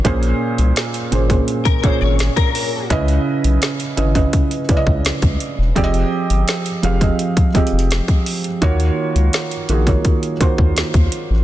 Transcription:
0.04 analog synth bass A#1, felt piano A#2 A#3 C#4 G#4 C5, kick, closed hi-hat
0.23 closed hi-hat
0.58 analog synth bass C2, closed hi-hat
0.76 snare, closed hi-hat
0.94 closed hi-hat
1.11 analog synth bass G#1, felt piano A#2 A#3 C#4 G#4 C5, closed hi-hat
1.29 felt piano A#2 A#3 C#4 G#4 C5, kick, closed hi-hat
1.48 closed hi-hat
1.65 clean electric guitar A#4, kick, closed hi-hat
1.83 analog synth bass G#1, felt piano A#2 A#3 C#4 G#4 C#5, clean electric guitar C5, kick, closed hi-hat
2.01 analog synth bass G#1, clean electric guitar C#5
2.19 snare, closed hi-hat
2.36 clean electric guitar A#4, kick, closed hi-hat
2.55 open hi-hat
2.90 analog synth bass C#2, felt piano C#3 C#4 E4 B4 D#5, kick, closed hi-hat
3.08 closed hi-hat
3.44 analog synth bass B1, closed hi-hat
3.62 snare, closed hi-hat
3.80 closed hi-hat
3.97 analog synth bass G#1, felt piano C#3 C#4 E4 B4 D#5, closed hi-hat
4.14 felt piano C#3 C#4 E4 B4 D#5, kick, closed hi-hat
4.33 kick, closed hi-hat
4.51 closed hi-hat
4.69 analog synth bass C#2, felt piano C#3 C#4 E4 B4 D5, kick, closed hi-hat
4.77 felt piano D#5
4.87 analog synth bass C#2, kick
5.05 analog synth bass C#2, snare, closed hi-hat
5.22 analog synth bass C#2, kick, closed hi-hat
5.40 closed hi-hat
5.58 analog synth bass E1
5.76 analog synth bass F1, felt piano F3 C4 G4 G#4 D5, kick, closed hi-hat
5.84 felt piano D#5
5.94 closed hi-hat
6.30 analog synth bass G1, closed hi-hat
6.48 snare, closed hi-hat
6.66 closed hi-hat
6.83 analog synth bass F1, felt piano F3 C4 G4 G#4 F5, closed hi-hat
7.01 felt piano F3 C4 G4 G#4 D#5, kick, closed hi-hat
7.19 closed hi-hat
7.37 kick, closed hi-hat
7.54 analog synth bass F1, felt piano F3 C4 G4 G#4 D#5, kick, closed hi-hat
7.67 closed hi-hat
7.72 analog synth bass F1
7.79 closed hi-hat
7.91 snare, closed hi-hat
8.08 kick, closed hi-hat
8.26 closed hi-hat, open hi-hat
8.44 closed hi-hat
8.61 analog synth bass D#2, felt piano D#3 A#3 F4 F#4 C#5, kick, closed hi-hat
8.80 closed hi-hat
9.16 analog synth bass C#2, closed hi-hat
9.33 snare, closed hi-hat
9.51 closed hi-hat
9.69 analog synth bass A#1, felt piano D#3 A#3 F4 F#4 G#4, closed hi-hat
9.87 felt piano D#3 A#3 F4 F#4 C#5, kick, closed hi-hat
10.05 kick, closed hi-hat
10.23 closed hi-hat
10.40 analog synth bass D#2, felt piano D#3 A#3 F4 F#4 C5, kick, closed hi-hat
10.58 analog synth bass D#2, kick
10.76 analog synth bass D#2, snare, closed hi-hat
10.94 analog synth bass D#2, kick, closed hi-hat
11.12 closed hi-hat
11.30 analog synth bass A1

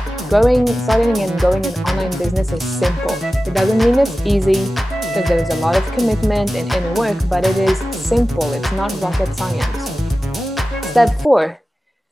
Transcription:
0.06 acid bass C#4, cross-stick, shaker
0.18 acid bass C#3, open hi-hat, shaker
0.31 acid bass E3, kick, closed hi-hat, shaker
0.43 acid bass C#3, kick, closed hi-hat, shaker
0.55 acid bass C#3, closed hi-hat, mid tom, shaker
0.67 acid bass B2, open hi-hat, shaker
0.79 closed hi-hat, shaker
0.91 acid bass C#3, kick, clap, closed hi-hat, shaker
1.03 acid bass C#4, closed hi-hat, shaker
1.15 acid bass C#3, open hi-hat, shaker
1.27 acid bass E3, closed hi-hat, shaker
1.39 acid bass C#3, kick, clap, closed hi-hat, shaker
1.52 acid bass C#3, closed hi-hat, mid tom, shaker
1.64 acid bass C#4, open hi-hat, shaker
1.76 acid bass E3, closed hi-hat, mid tom, shaker
1.87 acid bass C#3, kick, clap, closed hi-hat, shaker
2.00 acid bass B3, cross-stick, closed hi-hat, shaker
2.12 acid bass C#3, open hi-hat, shaker
2.24 acid bass G#3, kick, closed hi-hat, mid tom, shaker
2.36 acid bass C#3, kick, closed hi-hat, shaker
2.48 acid bass C#3, closed hi-hat, mid tom, shaker
2.60 acid bass B2, open hi-hat, ride, shaker
2.73 closed hi-hat, shaker
2.84 acid bass C#3, kick, clap, closed hi-hat, shaker
2.97 acid bass C#4, flute C#5
3.09 acid bass C#3, flute C#5, cross-stick, open hi-hat, ride, shaker
3.21 acid bass E3, flute E5, closed hi-hat, shaker
3.33 acid bass C#3, flute E5, kick, closed hi-hat, shaker
3.45 acid bass C#3, closed hi-hat, shaker
3.57 acid bass B2, clap, mid tom, open hi-hat, ride, shaker
3.69 closed hi-hat, shaker
3.81 acid bass C#3, kick, clap, closed hi-hat, shaker
3.93 acid bass C#4, cross-stick, shaker
4.05 acid bass C#3, open hi-hat, ride, shaker
4.18 acid bass E3, kick, closed hi-hat, shaker
4.30 acid bass C#3, kick, closed hi-hat, shaker
4.42 acid bass C#3, closed hi-hat, mid tom, shaker
4.54 acid bass B2, open hi-hat, ride, shaker
4.66 closed hi-hat, shaker
4.78 acid bass C#3, kick, clap, closed hi-hat, shaker
4.90 acid bass C#4, flute E5, closed hi-hat
5.02 acid bass C#3, open hi-hat, ride, shaker
5.14 acid bass E3, closed hi-hat, shaker
5.26 kick, clap, closed hi-hat, shaker
5.39 acid bass C#3, closed hi-hat, mid tom, shaker
5.51 acid bass B2, open hi-hat, ride, shaker
5.63 closed hi-hat, mid tom, shaker
5.74 acid bass C#3, kick, clap, closed hi-hat, shaker
5.87 acid bass C#4, cross-stick, shaker
5.99 acid bass C#3, open hi-hat, ride, shaker
6.11 acid bass E3, kick, closed hi-hat, mid tom, shaker
6.23 acid bass C#3, kick, closed hi-hat, shaker
6.35 acid bass C#3, closed hi-hat, mid tom, shaker
6.47 acid bass B2, open hi-hat, ride, shaker
6.60 closed hi-hat, shaker
6.71 acid bass C#3, kick, clap, closed hi-hat, shaker
6.84 acid bass C#4
6.96 acid bass C#3, cross-stick, open hi-hat, ride, shaker
7.08 acid bass E3, closed hi-hat, shaker
7.20 acid bass C#3, kick, closed hi-hat, shaker
7.32 acid bass C#3, closed hi-hat, shaker
7.44 acid bass B2, clap, mid tom, open hi-hat, ride, shaker
7.56 closed hi-hat, shaker
7.68 acid bass C#3, kick, clap, closed hi-hat, shaker
7.81 acid bass C#4, cross-stick, shaker
7.92 acid bass C#3, open hi-hat, ride, shaker
8.05 acid bass E3, kick, closed hi-hat, shaker
8.17 acid bass C#3, kick, closed hi-hat, shaker
8.29 acid bass C#3, closed hi-hat, mid tom, shaker
8.41 acid bass B2, open hi-hat, ride, shaker
8.53 closed hi-hat, shaker
8.65 acid bass C#3, kick, clap, closed hi-hat, shaker
8.77 acid bass C#4, closed hi-hat
8.89 acid bass C#3, open hi-hat, ride, shaker
9.02 acid bass E3, closed hi-hat, shaker
9.13 acid bass C#3, kick, clap, closed hi-hat, shaker
9.26 acid bass C#3, closed hi-hat, mid tom, shaker
9.38 acid bass B2, open hi-hat, ride, shaker
9.50 closed hi-hat, mid tom, shaker
9.61 acid bass C#3, kick, clap, closed hi-hat, shaker
9.74 acid bass C#4, cross-stick, shaker
9.86 acid bass C#3, open hi-hat, ride, shaker
9.98 acid bass E3, kick, closed hi-hat, mid tom, shaker
10.10 acid bass C#3, kick, closed hi-hat, shaker
10.22 acid bass C#3, closed hi-hat, mid tom, shaker
10.34 acid bass C#4, open hi-hat, ride, shaker
10.47 closed hi-hat, shaker
10.58 acid bass C#3, kick, clap, closed hi-hat, shaker
10.71 acid bass C#4, flute C#5
10.83 acid bass C#3, flute C#5, cross-stick, open hi-hat, ride, shaker
10.95 acid bass E3, closed hi-hat, shaker
11.07 acid bass C#3, kick, closed hi-hat, shaker
11.19 acid bass C#3, closed hi-hat, shaker

